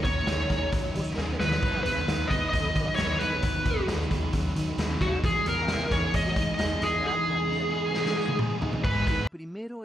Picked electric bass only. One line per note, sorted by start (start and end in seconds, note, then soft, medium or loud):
0.05 0.23 D#2 medium
0.27 0.46 D#2 medium
0.50 0.69 D#2 medium
0.72 0.91 D#2 loud
0.95 1.13 D#3 medium
1.18 1.36 D#2 medium
1.40 1.77 D#2 medium
1.85 2.04 D#2 loud
2.08 2.26 D#2 medium
2.31 2.49 D#2 loud
2.53 2.72 D#2 medium
2.76 2.94 D#3 loud
2.98 3.17 D#2 medium
3.20 3.39 D#2 medium
3.43 3.62 D#2 loud
3.66 3.84 D#2 loud
3.87 4.06 D#2 medium
4.11 4.30 D#2 medium
4.34 4.52 D#2 medium
4.56 4.74 D#3 medium
4.77 4.96 D#2 medium
5.01 5.20 D#2 medium
5.24 5.42 E2 loud
5.46 5.64 E2 medium
5.68 5.87 E2 medium
5.91 6.10 E2 medium
6.14 6.33 E2 loud
6.36 6.55 E3 medium
6.59 6.77 E2 loud
6.82 7.00 E2 medium
8.85 9.03 G#1 medium
9.18 9.27 G#1 medium